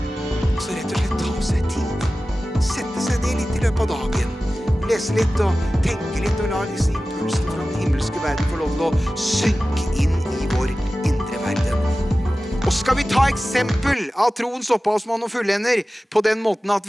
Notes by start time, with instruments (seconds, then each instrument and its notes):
Already playing: reed electric piano F#3 C4 D4 A4, clean electric guitar D4 F#4 A4 C5, analog synth pad A4 C5 D5 F#5, reverse cymbal
0.04 closed hi-hat
0.16 analog synth bass A1, reed electric piano F#3 C4 D4 A4, open hi-hat
0.30 analog synth bass A1, reed electric piano G3 B3 F#4 A4, closed hi-hat
0.42 analog synth bass G1, synth arpeggio sound F#3, analog synth pad A4 B5, muted clean electric guitar stroke, kick, closed hi-hat, crash
0.57 clean electric guitar F#4 G4 A4 B4, synth arpeggio sound F#4, closed hi-hat, high woodblock
0.69 reed electric piano G3 B3 A4 F#5, synth arpeggio sound A3, open hi-hat
0.84 analog synth bass G2, synth arpeggio sound B3, closed hi-hat
0.96 synth arpeggio sound A3, kick, clap, closed hi-hat
1.10 analog synth bass D2, reed electric piano G3 B3 A4 F#5, synth arpeggio sound G3, muted clean electric guitar stroke, closed hi-hat, high woodblock
1.22 synth arpeggio sound F#3, clean electric guitar F#4 G4 A4 B4, open hi-hat
1.37 analog synth bass D1, synth arpeggio sound G3, closed hi-hat
1.48 analog synth bass E2, synth arpeggio sound F#3, reed electric piano G3 B3 F#4 A4, muted clean electric guitar stroke, kick, closed hi-hat
1.63 clean electric guitar F#4 G4 A4 B4, synth arpeggio sound F#4, closed hi-hat
1.75 analog synth bass D2, reed electric piano G3 B3 F#4 A4, synth arpeggio sound A3, analog synth lead G4, open hi-hat
1.90 analog synth bass G1, synth arpeggio sound B3, closed hi-hat
2.02 reed electric piano G3 B3 F#5, synth arpeggio sound A3, clean electric guitar F#4 G4 A4 B4, kick, clap, closed hi-hat
2.17 synth arpeggio sound G3, closed hi-hat
2.29 analog synth bass G1, synth arpeggio sound F#3, open hi-hat
2.43 reed electric piano G3 B3 A4 F#5, synth arpeggio sound G3, analog synth lead A4, closed hi-hat
2.55 analog synth bass G1, synth arpeggio sound F#3, analog synth lead A4, muted clean electric guitar stroke, kick, closed hi-hat
2.69 clean electric guitar F#4 G4 A4 B4, synth arpeggio sound F#4, closed hi-hat, high woodblock
2.81 reed electric piano G3 B3 A4 F#5, synth arpeggio sound A3, analog synth lead D5, open hi-hat
2.96 analog synth bass G2, synth arpeggio sound B3, closed hi-hat
3.08 synth arpeggio sound A3, kick, clap, closed hi-hat
3.23 analog synth bass D2, reed electric piano G3 B3 A4 F#5, synth arpeggio sound G3, muted clean electric guitar stroke, closed hi-hat, high woodblock
3.34 synth arpeggio sound F#3, clean electric guitar F#4 G4 A4 B4, open hi-hat
3.49 analog synth bass D1, synth arpeggio sound G3, closed hi-hat
3.61 synth arpeggio sound F#3, reed electric piano G3 B3 F#4 A4, muted clean electric guitar stroke, kick, closed hi-hat
3.75 analog synth bass D2, clean electric guitar F#4 G4 A4 D5, synth arpeggio sound F#4, closed hi-hat
3.88 reed electric piano G3 B3 F#4 A4, synth arpeggio sound A3, open hi-hat
4.03 analog synth bass D1, synth arpeggio sound B3, closed hi-hat
4.14 reed electric piano G3 B3 F#5, synth arpeggio sound A3, clean electric guitar F#4 G4 A4 B4, kick, clap, closed hi-hat
4.29 synth arpeggio sound G3, closed hi-hat
4.41 analog synth bass G1, synth arpeggio sound F#3, open hi-hat
4.55 reed electric piano G3 C4 E4 A4, synth arpeggio sound G3, closed hi-hat
4.67 analog synth bass A1, synth arpeggio sound E3, analog synth pad E5 G5 A5, muted clean electric guitar stroke, kick, closed hi-hat
4.82 clean electric guitar E4 G4 A4 C5, synth arpeggio sound G4, closed hi-hat, high woodblock
4.94 reed electric piano G3 C4 E4 A4, synth arpeggio sound A3, open hi-hat
5.09 analog synth bass A2, synth arpeggio sound C4, closed hi-hat
5.20 synth arpeggio sound A3, kick, clap, closed hi-hat
5.35 analog synth bass E2, reed electric piano G3 C4 E4 A4, synth arpeggio sound G3, muted clean electric guitar stroke, closed hi-hat, high woodblock
5.47 synth arpeggio sound E3, clean electric guitar E4 G4 A4 C5, open hi-hat
5.62 analog synth bass G1, synth arpeggio sound G3, closed hi-hat
5.74 analog synth bass F#2, synth arpeggio sound E3, reed electric piano G3 C4 E4 A4, muted clean electric guitar stroke, kick, closed hi-hat
5.88 clean electric guitar E4 G4 A4 D5, synth arpeggio sound G4, closed hi-hat
6.00 analog synth bass E2, reed electric piano G3 C4 E4 A4, synth arpeggio sound A3, analog synth lead G4, open hi-hat
6.15 analog synth bass A1, synth arpeggio sound C4, closed hi-hat
6.27 reed electric piano G3 E4 B4, synth arpeggio sound A3, clean electric guitar E4 G4 A4 D5, analog synth lead A4, kick, clap, closed hi-hat
6.41 synth arpeggio sound G3, closed hi-hat
6.53 analog synth bass A1, synth arpeggio sound E3, analog synth lead G4, open hi-hat
6.67 reed electric piano F#3 C4 D4 A4, synth arpeggio sound G3, closed hi-hat
6.79 analog synth bass A1, synth arpeggio sound F#3, analog synth pad D5, muted clean electric guitar stroke, kick, closed hi-hat
6.94 clean electric guitar D4 F#4 A4 C5, synth arpeggio sound A4, closed hi-hat, high woodblock
7.06 reed electric piano F#3 C4 D4 A4, synth arpeggio sound C4, open hi-hat
7.21 analog synth bass A2, synth arpeggio sound D4, closed hi-hat
7.33 synth arpeggio sound C4, kick, clap, closed hi-hat
7.47 analog synth bass E2, reed electric piano F#3 C4 D4 A4, synth arpeggio sound A3, muted clean electric guitar stroke, closed hi-hat, high woodblock
7.59 synth arpeggio sound F#3, clean electric guitar D4 F#4 A4 C5, open hi-hat
7.74 analog synth bass A1, synth arpeggio sound A3, closed hi-hat
7.85 reed electric piano F#3 C4 D4 A4, synth arpeggio sound F#3, muted clean electric guitar stroke, kick, closed hi-hat
8.00 analog synth bass A1, clean electric guitar D4 F#4 A4 C5, synth arpeggio sound A4, closed hi-hat
8.13 synth arpeggio sound D4, analog synth lead A4, open hi-hat
8.27 analog synth bass A1, synth arpeggio sound C4, analog synth lead A4, closed hi-hat
8.39 reed electric piano F#3 C4 D4 A4, synth arpeggio sound C4, clean electric guitar D4 F#4 A4 C5, kick, clap, closed hi-hat
8.54 synth arpeggio sound F#4, closed hi-hat
8.65 analog synth bass A1, reed electric piano F#3 C4 D4 A4, synth arpeggio sound A3, open hi-hat
8.80 reed electric piano G3 B3 F#4 A4, synth arpeggio sound D4, closed hi-hat
8.92 analog synth bass G1, synth arpeggio sound F#3, analog synth pad B5, muted clean electric guitar stroke, kick, closed hi-hat
9.06 clean electric guitar F#4 G4 A4 B4, synth arpeggio sound F#4, closed hi-hat, high woodblock
9.18 reed electric piano G3 B3 A4 F#5, synth arpeggio sound A3, open hi-hat
9.33 analog synth bass G2, synth arpeggio sound B3, closed hi-hat
9.45 synth arpeggio sound A3, kick, clap, closed hi-hat
9.60 analog synth bass D2, reed electric piano G3 B3 A4 F#5, synth arpeggio sound G3, muted clean electric guitar stroke, closed hi-hat, high woodblock
9.71 synth arpeggio sound F#3, clean electric guitar F#4 G4 A4 B4, open hi-hat
9.87 analog synth bass D1, synth arpeggio sound G3, closed hi-hat
9.98 analog synth bass E2, synth arpeggio sound F#3, reed electric piano G3 B3 F#4 A4, muted clean electric guitar stroke, kick, closed hi-hat
10.12 clean electric guitar F#4 G4 A4 B4, synth arpeggio sound F#4, closed hi-hat
10.25 analog synth bass D2, reed electric piano G3 B3 F#4 A4, synth arpeggio sound A3, analog synth lead G4, open hi-hat
10.40 analog synth bass G1, synth arpeggio sound B3, closed hi-hat
10.51 reed electric piano G3 B3 B4 F#5, synth arpeggio sound A3, clean electric guitar F#4 G4 A4 B4, kick, clap, closed hi-hat
10.66 synth arpeggio sound G3, closed hi-hat
10.78 analog synth bass G1, synth arpeggio sound F#3, open hi-hat
10.92 reed electric piano G3 B3 A4 F#5, synth arpeggio sound G3, analog synth lead A4, closed hi-hat
11.04 analog synth bass G1, synth arpeggio sound F#3, analog synth lead A4, muted clean electric guitar stroke, kick, closed hi-hat
11.19 clean electric guitar F#4 G4 A4 B4, synth arpeggio sound F#4, closed hi-hat, high woodblock
11.31 reed electric piano G3 B3 A4 F#5, synth arpeggio sound A3, analog synth lead D5, open hi-hat
11.46 analog synth bass G2, synth arpeggio sound B3, closed hi-hat
11.57 kick, clap, closed hi-hat
11.72 analog synth bass D2, reed electric piano G3 B3 A4 F#5, synth arpeggio sound G3, muted clean electric guitar stroke, closed hi-hat, high woodblock
11.84 synth arpeggio sound F#3, clean electric guitar F#4 G4 A4 D5 A5, open hi-hat
11.99 analog synth bass D1, synth arpeggio sound G3, closed hi-hat
12.10 synth arpeggio sound F#3, reed electric piano G3 B3 F#4 A4, clean electric guitar G5, muted clean electric guitar stroke, kick, closed hi-hat
12.25 analog synth bass D2, clean electric guitar F#4 G4 A4 B4, synth arpeggio sound F#4, closed hi-hat
12.37 reed electric piano G3 B3 F#4 A4, synth arpeggio sound A3, clean electric guitar G5, open hi-hat
12.52 analog synth bass D1, synth arpeggio sound B3, closed hi-hat
12.63 reed electric piano G3 B3 B4, synth arpeggio sound A3, clean electric guitar F#4 G4 A4 D5, kick, clap, closed hi-hat
12.78 synth arpeggio sound G3, closed hi-hat
12.90 analog synth bass G1, synth arpeggio sound F#3, clean electric guitar E5, open hi-hat
13.05 reed electric piano G3 C4 E4 A4, synth arpeggio sound G3, closed hi-hat
13.16 analog synth bass A1, synth arpeggio sound E3, analog synth pad A4 C5 E5, muted clean electric guitar stroke, kick, closed hi-hat
13.31 clean electric guitar E4 G4 A4 C5, synth arpeggio sound G4, closed hi-hat, high woodblock
13.43 reed electric piano G3 C4 E4 A4, synth arpeggio sound A3, open hi-hat
13.58 analog synth bass A2, synth arpeggio sound C4, closed hi-hat
13.70 synth arpeggio sound A3, kick, clap, closed hi-hat
13.84 analog synth bass E2, reed electric piano G3 C4 E4 A4, synth arpeggio sound G3, muted clean electric guitar stroke, closed hi-hat, high woodblock